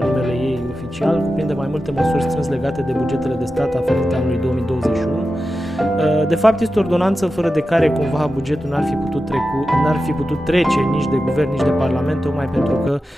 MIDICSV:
0, 0, Header, 1, 2, 480
1, 0, Start_track
1, 0, Key_signature, 0, "major"
1, 0, Tempo, 654308
1, 24, Time_signature, 6, 3, 24, 8
1, 1464, Tempo, 634249
1, 4344, Tempo, 657895
1, 6744, Tempo, 632911
1, 9616, End_track
2, 0, Start_track
2, 0, Title_t, "Felt piano"
2, 0, Program_c, 0, 0
2, 0, Control_c, 0, 64, 127
2, 11, Note_on_c, 0, 74, 77
2, 20, Note_on_c, 0, 40, 48
2, 28, Note_on_c, 0, 67, 52
2, 33, Control_c, 0, 64, 0
2, 146, Control_c, 0, 64, 127
2, 474, Note_off_c, 0, 74, 0
2, 724, Note_off_c, 0, 67, 0
2, 744, Note_on_c, 0, 76, 66
2, 750, Note_on_c, 0, 52, 40
2, 754, Note_on_c, 0, 55, 45
2, 756, Note_on_c, 0, 62, 53
2, 758, Note_on_c, 0, 67, 44
2, 1430, Note_off_c, 0, 76, 0
2, 1432, Note_off_c, 0, 40, 0
2, 1437, Note_off_c, 0, 67, 0
2, 1441, Note_off_c, 0, 52, 0
2, 1444, Note_off_c, 0, 55, 0
2, 1445, Note_off_c, 0, 62, 0
2, 1450, Note_on_c, 0, 79, 83
2, 1463, Note_on_c, 0, 71, 63
2, 1465, Note_on_c, 0, 40, 62
2, 1473, Control_c, 0, 64, 0
2, 1596, Control_c, 0, 64, 127
2, 2178, Note_on_c, 0, 52, 45
2, 2185, Note_on_c, 0, 59, 43
2, 2188, Note_on_c, 0, 60, 59
2, 2386, Note_off_c, 0, 79, 0
2, 2393, Note_off_c, 0, 71, 0
2, 2654, Note_on_c, 0, 71, 80
2, 2871, Note_off_c, 0, 40, 0
2, 2876, Note_off_c, 0, 52, 0
2, 2879, Note_off_c, 0, 59, 0
2, 2881, Note_off_c, 0, 60, 0
2, 2889, Note_on_c, 0, 72, 97
2, 2900, Note_on_c, 0, 41, 65
2, 2904, Note_off_c, 0, 71, 0
2, 2905, Note_on_c, 0, 69, 64
2, 2911, Control_c, 0, 64, 0
2, 3044, Control_c, 0, 64, 127
2, 3341, Note_off_c, 0, 72, 0
2, 3588, Note_off_c, 0, 69, 0
2, 3607, Note_on_c, 0, 74, 70
2, 3620, Note_on_c, 0, 53, 51
2, 3622, Note_on_c, 0, 57, 49
2, 3622, Note_on_c, 0, 69, 56
2, 3623, Note_on_c, 0, 64, 55
2, 4312, Note_off_c, 0, 41, 0
2, 4315, Note_off_c, 0, 69, 0
2, 4323, Note_off_c, 0, 53, 0
2, 4324, Note_off_c, 0, 57, 0
2, 4324, Note_off_c, 0, 64, 0
2, 4332, Note_on_c, 0, 77, 80
2, 4346, Note_on_c, 0, 71, 59
2, 4348, Note_on_c, 0, 43, 57
2, 4350, Control_c, 0, 64, 0
2, 4360, Note_off_c, 0, 74, 0
2, 4472, Control_c, 0, 64, 127
2, 5054, Note_on_c, 0, 55, 44
2, 5058, Note_on_c, 0, 65, 49
2, 5059, Note_on_c, 0, 59, 36
2, 5260, Note_off_c, 0, 77, 0
2, 5267, Note_off_c, 0, 71, 0
2, 5536, Note_on_c, 0, 74, 72
2, 5757, Note_off_c, 0, 43, 0
2, 5762, Note_off_c, 0, 55, 0
2, 5764, Note_off_c, 0, 59, 0
2, 5764, Note_off_c, 0, 65, 0
2, 5785, Note_on_c, 0, 76, 74
2, 5787, Note_on_c, 0, 40, 55
2, 5790, Note_off_c, 0, 74, 0
2, 5794, Control_c, 0, 64, 0
2, 5798, Note_on_c, 0, 67, 63
2, 5939, Control_c, 0, 64, 127
2, 6243, Note_off_c, 0, 76, 0
2, 6487, Note_off_c, 0, 67, 0
2, 6504, Note_on_c, 0, 79, 60
2, 6508, Note_on_c, 0, 55, 45
2, 6512, Note_on_c, 0, 62, 39
2, 6514, Note_on_c, 0, 64, 49
2, 6917, Note_on_c, 0, 83, 55
2, 6945, Note_off_c, 0, 79, 0
2, 6951, Note_on_c, 0, 81, 72
2, 6977, Note_off_c, 0, 83, 0
2, 7191, Note_off_c, 0, 81, 0
2, 7193, Note_on_c, 0, 83, 89
2, 7197, Note_off_c, 0, 40, 0
2, 7204, Note_off_c, 0, 55, 0
2, 7205, Note_off_c, 0, 62, 0
2, 7206, Note_off_c, 0, 64, 0
2, 7222, Note_on_c, 0, 79, 62
2, 7224, Note_on_c, 0, 40, 63
2, 7236, Control_c, 0, 64, 0
2, 7355, Control_c, 0, 64, 127
2, 7655, Note_off_c, 0, 83, 0
2, 7905, Note_off_c, 0, 79, 0
2, 7922, Note_on_c, 0, 84, 91
2, 7930, Note_on_c, 0, 55, 52
2, 7934, Note_on_c, 0, 60, 48
2, 7937, Note_on_c, 0, 64, 53
2, 8400, Note_on_c, 0, 72, 79
2, 8418, Note_off_c, 0, 84, 0
2, 8620, Note_off_c, 0, 40, 0
2, 8626, Note_off_c, 0, 55, 0
2, 8628, Note_off_c, 0, 60, 0
2, 8629, Note_off_c, 0, 72, 0
2, 8630, Note_off_c, 0, 64, 0
2, 8643, Note_on_c, 0, 74, 82
2, 8647, Note_on_c, 0, 41, 69
2, 8657, Note_on_c, 0, 69, 64
2, 8659, Control_c, 0, 64, 0
2, 8780, Control_c, 0, 64, 127
2, 9346, Note_off_c, 0, 74, 0
2, 9353, Note_off_c, 0, 69, 0
2, 9375, Note_on_c, 0, 72, 72
2, 9380, Note_on_c, 0, 53, 49
2, 9380, Note_on_c, 0, 57, 45
2, 9385, Note_on_c, 0, 64, 57
2, 9418, Note_on_c, 0, 74, 59
2, 9432, Note_off_c, 0, 72, 0
2, 9478, Note_off_c, 0, 74, 0
2, 9482, Note_on_c, 0, 72, 69
2, 9616, Note_off_c, 0, 41, 0
2, 9616, Note_off_c, 0, 53, 0
2, 9616, Note_off_c, 0, 57, 0
2, 9616, Note_off_c, 0, 64, 0
2, 9616, Note_off_c, 0, 72, 0
2, 9616, End_track
0, 0, End_of_file